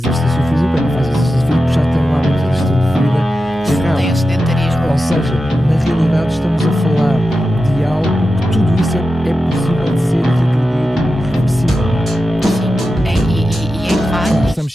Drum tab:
HH |----------------|----------------|----------------|----------------|
SD |----------------|----------------|----------------|----------------|
BD |----------------|----------------|----------------|----------------|

HH |x-x-x-x-x-x-x-x-|
SD |----o-------o---|
BD |o------oo------o|